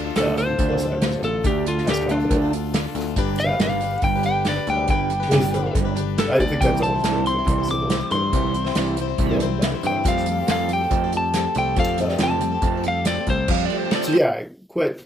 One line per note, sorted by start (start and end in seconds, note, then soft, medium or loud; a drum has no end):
0.00 0.14 D3 medium
0.00 0.14 A3 medium
0.04 0.16 D4 soft
0.04 0.16 F4 soft
0.04 0.15 A4 medium
0.15 0.53 D2 medium
0.15 0.26 D3 medium
0.15 0.36 D3 medium
0.15 0.26 A3 medium
0.15 0.36 A3 medium
0.15 0.27 D4 medium
0.15 0.36 D4 medium
0.15 0.27 F4 medium
0.15 0.26 A4 medium
0.15 0.37 A4 medium
0.15 snare loud
0.15 closed hi-hat medium
0.27 0.35 D4 soft
0.27 0.36 F4 soft
0.27 0.37 A4 soft
0.35 0.57 D3 medium
0.35 0.47 A3 medium
0.35 0.57 A3 medium
0.35 0.47 D4 medium
0.35 0.47 F4 medium
0.35 0.45 A4 medium
0.35 1.21 C5 medium
0.35 closed hi-hat medium
0.46 0.70 D4 soft
0.46 0.69 F4 soft
0.46 0.68 A4 medium
0.59 1.14 D2 medium
0.59 0.79 D3 medium
0.59 0.79 A3 medium
0.59 0.80 D4 medium
0.59 kick loud
0.59 closed hi-hat medium
0.69 0.81 D4 soft
0.69 0.80 F4 medium
0.69 0.80 A4 soft
0.80 1.00 D3 medium
0.80 1.01 A3 medium
0.80 1.00 A3 medium
0.80 1.03 D4 medium
0.80 1.03 F4 medium
0.80 closed hi-hat medium
0.85 1.03 A4 medium
1.01 1.12 D3 medium
1.01 1.22 D3 medium
1.01 1.13 A3 medium
1.01 1.22 A3 medium
1.01 1.13 D4 medium
1.01 1.13 F4 medium
1.01 1.12 A4 medium
1.01 snare loud
1.01 closed hi-hat medium
1.13 1.21 D4 soft
1.13 1.22 F4 soft
1.13 1.23 A4 medium
1.22 1.41 A1 medium
1.22 1.43 D3 medium
1.22 1.43 A3 medium
1.22 1.43 D4 medium
1.22 1.44 F4 medium
1.22 1.45 A4 medium
1.22 1.44 A4 medium
1.22 closed hi-hat medium
1.43 1.81 D2 medium
1.43 1.65 D3 medium
1.43 1.64 A3 medium
1.43 1.65 A3 medium
1.43 1.65 D4 medium
1.43 1.66 D4 medium
1.43 1.66 F4 medium
1.43 1.66 G4 medium
1.43 1.66 A4 medium
1.43 kick loud
1.43 closed hi-hat medium
1.65 1.86 D3 medium
1.65 1.76 A3 medium
1.65 1.86 A3 medium
1.65 1.77 D4 medium
1.65 1.77 F4 medium
1.65 1.88 F4 medium
1.65 1.75 A4 medium
1.65 closed hi-hat medium
1.76 1.87 D4 soft
1.76 1.88 F4 soft
1.76 1.87 A4 medium
1.76 snare soft
1.87 2.24 D2 medium
1.87 1.98 D3 medium
1.87 2.08 D3 medium
1.87 1.98 A3 medium
1.87 2.08 A3 medium
1.87 1.99 D4 medium
1.87 2.09 D4 medium
1.87 1.98 F4 medium
1.87 1.97 A4 medium
1.87 snare medium
1.87 closed hi-hat medium
1.91 2.10 G4 medium
1.98 2.09 D4 soft
1.98 2.10 F4 soft
1.98 2.09 A4 soft
2.08 2.29 D3 medium
2.08 2.19 A3 medium
2.08 2.29 A3 medium
2.08 2.20 D4 medium
2.08 2.52 D4 medium
2.08 2.20 F4 medium
2.08 2.18 A4 medium
2.08 closed hi-hat medium
2.20 2.43 D4 soft
2.20 2.42 F4 soft
2.20 2.41 A4 medium
2.31 2.85 D2 loud
2.31 2.51 D3 medium
2.31 2.51 A3 medium
2.31 2.51 D4 loud
2.31 kick loud
2.31 closed hi-hat medium
2.42 2.51 D4 soft
2.42 2.53 F4 soft
2.42 2.52 A4 soft
2.50 2.72 D3 medium
2.50 2.73 A3 medium
2.50 2.72 A3 medium
2.50 2.74 D4 medium
2.50 2.74 F4 medium
2.50 closed hi-hat medium
2.55 2.74 A4 medium
2.74 2.84 D3 medium
2.74 2.93 D3 medium
2.74 2.84 A3 medium
2.74 2.94 A3 medium
2.74 2.85 D4 medium
2.74 2.85 F4 loud
2.74 2.84 A4 medium
2.74 snare loud
2.74 closed hi-hat medium
2.85 2.95 D4 soft
2.85 2.96 F4 medium
2.85 2.95 A4 medium
2.95 3.13 D2 medium
2.95 3.15 D3 medium
2.95 3.16 A3 medium
2.95 3.15 A3 medium
2.95 3.16 D4 medium
2.95 3.18 F4 medium
2.95 3.18 A4 medium
2.95 closed hi-hat medium
3.16 3.53 G1 loud
3.16 3.37 G2 medium
3.16 3.37 D3 medium
3.16 3.37 G3 medium
3.16 3.37 G3 loud
3.16 3.38 D4 medium
3.16 3.39 G4 medium
3.16 3.39 B4 medium
3.16 kick loud
3.16 closed hi-hat medium
3.38 3.58 G2 medium
3.38 3.58 D3 medium
3.38 3.49 G3 medium
3.38 3.49 D4 medium
3.38 3.49 G4 medium
3.38 3.60 F5 medium
3.38 closed hi-hat medium
3.49 3.61 D4 soft
3.49 3.60 G4 soft
3.49 3.59 B4 medium
3.59 3.96 G1 medium
3.59 3.80 G2 medium
3.59 3.80 D3 medium
3.59 3.80 G3 medium
3.59 3.71 G3 medium
3.59 3.71 D4 medium
3.59 3.71 G4 medium
3.59 3.71 B4 medium
3.59 4.03 F5 medium
3.59 snare loud
3.59 closed hi-hat medium
3.72 3.81 D4 soft
3.72 3.81 G4 soft
3.72 3.82 B4 soft
3.81 4.01 G2 medium
3.81 4.01 D3 medium
3.81 3.91 G3 medium
3.81 3.92 D4 medium
3.81 3.92 G4 medium
3.81 3.91 B4 medium
3.81 closed hi-hat medium
3.93 4.16 D4 soft
3.93 4.15 G4 soft
3.93 4.14 B4 medium
4.02 4.58 G1 loud
4.02 4.23 G2 medium
4.02 4.23 D3 medium
4.02 4.24 G3 loud
4.02 4.24 G5 medium
4.02 kick loud
4.02 closed hi-hat medium
4.16 4.25 D4 soft
4.16 4.26 G4 soft
4.16 4.25 B4 medium
4.23 4.44 G2 medium
4.23 4.44 D3 medium
4.23 4.45 G3 medium
4.23 4.46 D4 medium
4.23 4.46 G5 medium
4.23 closed hi-hat medium
4.28 4.47 G4 medium
4.28 4.47 B4 medium
4.45 4.65 G2 medium
4.45 4.66 D3 medium
4.45 4.57 G3 medium
4.45 4.57 D4 medium
4.45 4.57 G4 medium
4.45 4.54 B4 medium
4.45 4.68 D5 medium
4.45 snare loud
4.45 closed hi-hat medium
4.56 4.68 G4 medium
4.56 4.67 B4 medium
4.60 4.67 D4 soft
4.67 4.86 D2 loud
4.67 4.87 G2 medium
4.67 4.87 D3 medium
4.67 4.88 G3 medium
4.67 4.88 D4 medium
4.67 4.89 G4 medium
4.67 4.90 B4 medium
4.67 4.89 G5 medium
4.67 closed hi-hat medium
4.88 5.26 G1 medium
4.88 5.09 G2 medium
4.88 5.09 D3 loud
4.88 5.09 G3 medium
4.88 5.10 G3 loud
4.88 5.10 D4 medium
4.88 5.11 G4 medium
4.88 5.11 B4 medium
4.88 5.73 G5 medium
4.88 kick loud
4.88 closed hi-hat medium
5.10 5.30 G2 medium
5.10 5.30 D3 medium
5.10 5.21 G3 medium
5.10 5.21 D4 medium
5.10 5.21 G4 medium
5.10 5.19 B4 medium
5.10 closed hi-hat medium
5.20 5.31 D4 soft
5.20 5.32 G4 soft
5.20 5.31 B4 medium
5.20 snare soft
5.31 5.69 G1 medium
5.31 5.52 G2 medium
5.31 5.52 D3 medium
5.31 5.51 G3 medium
5.31 5.53 G3 medium
5.31 5.53 D4 medium
5.31 5.54 G4 medium
5.31 5.54 B4 medium
5.31 snare loud
5.31 closed hi-hat medium
5.52 5.73 G2 medium
5.52 5.73 D3 medium
5.52 5.63 G3 medium
5.52 5.64 D4 medium
5.52 5.64 G4 medium
5.52 closed hi-hat medium
5.56 5.61 B4 medium
5.63 5.86 D4 medium
5.63 5.85 G4 soft
5.63 5.84 B4 medium
5.75 6.30 G1 loud
5.75 5.96 G2 medium
5.75 5.96 D3 medium
5.75 5.96 G3 medium
5.75 kick loud
5.75 closed hi-hat medium
5.85 5.95 D4 medium
5.85 5.96 G4 soft
5.85 5.96 B4 medium
5.95 6.16 G2 medium
5.95 6.16 D3 medium
5.95 6.17 G3 medium
5.95 6.17 D4 medium
5.95 6.18 G4 medium
5.95 6.19 B4 medium
5.95 closed hi-hat medium
6.18 6.38 G2 medium
6.18 6.38 D3 medium
6.18 6.28 G3 medium
6.18 6.29 D4 medium
6.18 6.29 G4 medium
6.18 6.39 A4 medium
6.18 6.28 B4 medium
6.18 snare loud
6.18 closed hi-hat medium
6.29 6.40 D4 soft
6.29 6.40 G4 soft
6.29 6.39 B4 medium
6.39 6.58 D2 medium
6.39 6.59 G2 medium
6.39 6.59 D3 medium
6.39 6.61 G3 medium
6.39 6.62 D4 medium
6.39 6.63 G4 medium
6.39 6.61 D5 medium
6.39 kick medium
6.39 closed hi-hat medium
6.44 6.63 B4 medium
6.61 6.98 C2 loud
6.61 6.81 C3 medium
6.61 6.83 C3 medium
6.61 6.81 E3 loud
6.61 6.83 E3 medium
6.61 6.81 G3 medium
6.61 6.82 C4 medium
6.61 6.83 E4 medium
6.61 6.84 C5 medium
6.61 6.82 G5 medium
6.61 kick loud
6.61 closed hi-hat loud
6.82 7.02 C3 medium
6.82 7.02 E3 medium
6.82 6.93 G3 medium
6.82 6.93 C4 medium
6.82 6.94 E4 medium
6.82 6.93 C5 medium
6.82 7.24 A5 medium
6.82 closed hi-hat medium
6.94 7.05 G3 soft
6.94 7.06 C4 soft
6.94 7.05 E4 soft
6.94 7.04 C5 medium
7.03 7.41 C2 medium
7.03 7.24 C3 medium
7.03 7.15 C3 medium
7.03 7.24 E3 medium
7.03 7.15 E3 medium
7.03 7.24 G3 medium
7.03 7.16 G3 medium
7.03 snare loud
7.03 closed hi-hat loud
7.07 7.16 C4 medium
7.07 7.15 E4 medium
7.07 7.14 C5 medium
7.15 7.24 G3 soft
7.15 7.25 C4 soft
7.15 7.26 E4 soft
7.15 7.26 C5 soft
7.25 7.44 C3 medium
7.25 7.45 E3 medium
7.25 7.36 G3 medium
7.25 7.37 C4 medium
7.25 7.37 E4 medium
7.25 7.68 C6 medium
7.25 closed hi-hat medium
7.29 7.34 C5 medium
7.36 7.58 C4 soft
7.36 7.59 E4 medium
7.36 7.56 C5 soft
7.40 7.59 G3 soft
7.46 8.02 C2 loud
7.46 7.67 C3 medium
7.46 7.67 E3 loud
7.46 7.67 G3 loud
7.46 kick loud
7.46 closed hi-hat medium
7.58 7.66 G3 soft
7.58 7.67 C4 soft
7.58 7.68 E4 soft
7.58 7.68 C5 medium
7.68 7.88 C3 medium
7.68 7.88 E3 medium
7.68 7.89 G3 medium
7.68 7.90 C4 medium
7.68 7.90 E4 medium
7.68 7.91 C5 medium
7.68 8.11 D6 medium
7.68 closed hi-hat medium
7.89 8.00 C3 medium
7.89 8.09 C3 medium
7.89 8.09 E3 medium
7.89 8.01 E3 medium
7.89 8.01 G3 medium
7.89 8.01 C4 medium
7.89 8.00 E4 medium
7.89 7.99 C5 medium
7.89 snare loud
7.89 closed hi-hat medium
8.00 8.11 G3 soft
8.00 8.12 C4 soft
8.00 8.12 E4 soft
8.00 8.11 C5 medium
8.11 8.30 G2 medium
8.11 8.30 C3 medium
8.11 8.31 E3 medium
8.11 8.32 G3 medium
8.11 8.33 C4 medium
8.11 8.34 E4 medium
8.11 9.37 C6 loud
8.11 closed hi-hat medium
8.15 8.34 C5 medium
8.32 8.70 C2 medium
8.32 8.53 C3 medium
8.32 8.54 C3 medium
8.32 8.53 E3 medium
8.32 8.55 E3 medium
8.32 8.53 G3 medium
8.32 8.54 C4 medium
8.32 8.55 E4 medium
8.32 8.56 C5 medium
8.32 kick loud
8.32 closed hi-hat medium
8.54 8.74 C3 medium
8.54 8.74 E3 medium
8.54 8.65 G3 medium
8.54 8.65 C4 medium
8.54 8.65 E4 medium
8.54 8.63 C5 medium
8.54 closed hi-hat medium
8.64 8.76 G3 soft
8.64 8.76 C4 medium
8.64 8.76 E4 medium
8.64 8.76 C5 medium
8.64 snare soft
8.75 9.13 C2 medium
8.75 8.96 C3 medium
8.75 8.97 C3 medium
8.75 8.96 E3 medium
8.75 8.98 E3 medium
8.75 8.97 G3 medium
8.75 8.96 G3 loud
8.75 8.98 C4 medium
8.75 8.98 E4 medium
8.75 8.99 C5 loud
8.75 snare loud
8.75 closed hi-hat medium
8.97 9.17 C3 medium
8.97 9.17 E3 medium
8.97 9.08 G3 medium
8.97 9.09 C4 medium
8.97 9.08 E4 medium
8.97 closed hi-hat medium
9.01 9.07 C5 medium
9.08 9.31 G3 soft
9.08 9.30 C4 medium
9.08 9.29 E4 medium
9.08 9.28 C5 medium
9.18 9.74 C2 loud
9.18 9.39 C3 medium
9.18 9.40 E3 medium
9.18 9.40 G3 loud
9.18 kick loud
9.18 closed hi-hat medium
9.29 9.38 G3 medium
9.29 9.40 C4 medium
9.29 9.41 E4 medium
9.29 9.40 C5 medium
9.39 9.60 C3 medium
9.39 9.61 E3 medium
9.39 9.61 G3 medium
9.39 9.62 C4 medium
9.39 9.63 E4 medium
9.39 9.63 C5 medium
9.39 closed hi-hat medium
9.62 9.73 C3 medium
9.62 9.82 C3 medium
9.62 9.73 E3 medium
9.62 9.82 E3 medium
9.62 9.73 G3 medium
9.62 9.73 C4 medium
9.62 9.73 E4 loud
9.62 9.73 C5 medium
9.62 snare loud
9.62 closed hi-hat loud
9.74 9.82 G3 soft
9.74 9.83 C4 soft
9.74 9.84 E4 soft
9.74 9.84 C5 medium
9.83 10.02 G2 medium
9.83 10.03 C3 medium
9.83 10.03 E3 medium
9.83 10.04 G3 medium
9.83 10.05 C4 medium
9.83 10.06 E4 medium
9.83 10.06 C5 medium
9.83 10.06 G5 loud
9.83 closed hi-hat medium
10.05 10.42 F2 loud
10.05 10.25 F3 medium
10.05 10.27 F3 medium
10.05 10.27 G3 medium
10.05 10.25 A3 medium
10.05 10.25 C4 medium
10.05 10.27 C4 medium
10.05 10.27 G4 medium
10.05 10.28 A4 medium
10.05 10.48 F5 medium
10.05 kick loud
10.05 closed hi-hat loud
10.26 10.46 F3 medium
10.26 10.38 G3 medium
10.26 10.46 A3 medium
10.26 10.39 C4 medium
10.26 closed hi-hat medium
10.31 10.39 G4 medium
10.31 10.37 A4 medium
10.38 10.48 C4 soft
10.38 10.49 G4 soft
10.38 10.49 A4 medium
10.47 10.85 F2 medium
10.47 10.68 F3 medium
10.47 10.70 F3 medium
10.47 10.70 G3 medium
10.47 10.68 A3 medium
10.47 10.68 C4 loud
10.47 10.70 C4 medium
10.47 10.71 G4 medium
10.47 snare loud
10.47 closed hi-hat loud
10.51 10.71 A4 loud
10.51 10.71 F5 loud
10.69 10.88 F3 medium
10.69 10.81 G3 medium
10.69 10.89 A3 medium
10.69 10.81 C4 medium
10.69 closed hi-hat medium
10.73 10.82 G4 medium
10.73 10.80 A4 medium
10.73 11.13 G5 medium
10.81 11.03 C4 soft
10.81 11.03 G4 medium
10.81 11.02 A4 medium
10.90 11.46 F2 loud
10.90 11.11 F3 medium
10.90 11.11 A3 loud
10.90 11.11 C4 loud
10.90 kick loud
10.90 closed hi-hat medium
11.04 11.13 C4 soft
11.04 11.14 G4 soft
11.04 11.13 A4 medium
11.12 11.32 F3 medium
11.12 11.34 G3 medium
11.12 11.32 A3 medium
11.12 11.35 C4 medium
11.12 11.36 G4 medium
11.12 closed hi-hat medium
11.17 11.36 A4 medium
11.17 11.56 A5 medium
11.34 11.53 F3 medium
11.34 11.45 F3 medium
11.34 11.45 G3 medium
11.34 11.54 A3 medium
11.34 11.46 C4 medium
11.34 11.45 G4 medium
11.34 snare loud
11.34 closed hi-hat loud
11.38 11.44 A4 medium
11.46 11.56 C4 soft
11.46 11.56 G4 soft
11.55 11.74 C2 loud
11.55 11.75 F3 medium
11.55 11.77 G3 medium
11.55 11.75 A3 medium
11.55 11.77 C4 medium
11.55 11.78 G4 medium
11.55 11.78 A4 medium
11.55 11.78 G5 medium
11.55 closed hi-hat medium
11.76 12.14 F2 loud
11.76 11.96 F3 medium
11.76 11.99 F3 medium
11.76 11.97 G3 medium
11.76 11.97 A3 medium
11.76 11.97 C4 loud
11.76 11.98 C4 medium
11.76 11.99 F5 loud
11.76 kick loud
11.76 closed hi-hat medium
11.80 12.00 G4 medium
11.80 12.00 A4 medium
11.98 12.18 F3 medium
11.98 12.09 G3 medium
11.98 12.18 A3 medium
11.98 12.09 C4 medium
11.98 12.10 G4 medium
11.98 12.09 A4 medium
11.98 closed hi-hat medium
12.09 12.21 G4 medium
12.09 12.21 A4 medium
12.09 snare soft
12.13 12.20 C4 soft
12.18 12.57 F2 medium
12.18 12.39 F3 medium
12.18 12.41 F3 medium
12.18 12.40 G3 medium
12.18 12.40 A3 loud
12.18 12.40 C4 loud
12.18 12.41 C4 medium
12.18 12.42 G4 medium
12.18 12.42 A4 medium
12.18 snare loud
12.18 closed hi-hat medium
12.23 12.84 A5 loud
12.41 12.60 F3 medium
12.41 12.52 G3 medium
12.41 12.61 A3 medium
12.41 12.53 C4 medium
12.41 12.53 G4 medium
12.41 12.51 A4 medium
12.41 closed hi-hat medium
12.52 12.75 C4 soft
12.52 12.74 G4 medium
12.52 12.72 A4 medium
12.62 13.17 F2 loud
12.62 12.83 F3 medium
12.62 12.83 A3 medium
12.62 12.83 C4 loud
12.62 kick loud
12.62 closed hi-hat medium
12.74 12.85 C4 soft
12.74 12.85 G4 soft
12.74 12.84 A4 soft
12.83 13.04 F3 medium
12.83 13.06 G3 medium
12.83 13.04 A3 medium
12.83 13.06 C4 medium
12.83 13.07 G4 medium
12.83 closed hi-hat medium
12.88 13.07 A4 medium
12.88 13.07 F5 medium
13.05 13.25 F3 medium
13.05 13.17 F3 medium
13.05 13.17 G3 medium
13.05 13.25 A3 medium
13.05 13.17 C4 medium
13.05 13.27 D5 loud
13.05 snare loud
13.05 closed hi-hat medium
13.09 13.18 G4 medium
13.09 13.17 A4 medium
13.18 13.28 C4 soft
13.18 13.28 G4 medium
13.18 13.28 A4 medium
13.27 13.45 C2 loud
13.27 13.46 F3 medium
13.27 13.49 G3 medium
13.27 13.47 A3 medium
13.27 13.50 C4 medium
13.27 13.50 G4 medium
13.27 13.49 C5 loud
13.27 kick medium
13.27 closed hi-hat medium
13.32 13.51 A4 medium
13.48 13.67 F2 loud
13.48 13.91 F3 medium
13.48 13.71 F3 medium
13.48 13.71 G3 medium
13.48 13.71 C4 medium
13.48 13.64 F5 medium
13.48 kick loud
13.48 crash loud
13.52 13.72 G4 medium
13.52 13.72 A4 medium
13.65 13.78 D5 medium
13.70 13.82 G3 medium
13.70 14.12 A3 medium
13.70 13.82 C4 medium
13.70 ride medium
13.74 13.83 G4 medium
13.74 13.82 A4 medium
13.80 13.93 A4 medium
13.80 13.92 C5 medium
13.85 13.94 C4 soft
13.85 13.94 G4 medium
13.91 14.18 F3 medium
13.91 14.18 G3 medium
13.91 14.18 C4 medium
13.91 14.06 D5 medium
13.91 snare loud
13.91 ride loud
13.95 14.18 G4 medium
13.95 14.18 A4 loud
14.07 14.18 C5 medium
14.12 14.18 A3 medium
14.12 ride medium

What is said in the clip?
Um, plus, I wasn't as confident, sadly, um, at least early on. I think that's always been the case. I've always been like really body conscious. Um, so yeah, I quit.